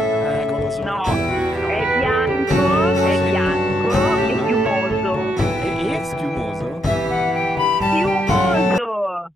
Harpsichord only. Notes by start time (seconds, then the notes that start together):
Already playing: A2 C#4 E4 A4
1.04 E2 B3 E4 G4
2.47 F#2 A3 C#4 F#4
2.95 A3 C#4 F#4
3.46 G2
3.90 A2 A3 C#4 E4
5.37 E3 B3 E4
6.84 E3 B3 E4
7.82 G3
8.27 F#3 A3 C#4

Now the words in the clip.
Eh, golosone. No, Eh, no. è bianco, è sì? bianco Ah. e piumoso. E, e? È schiumoso? Piumoso!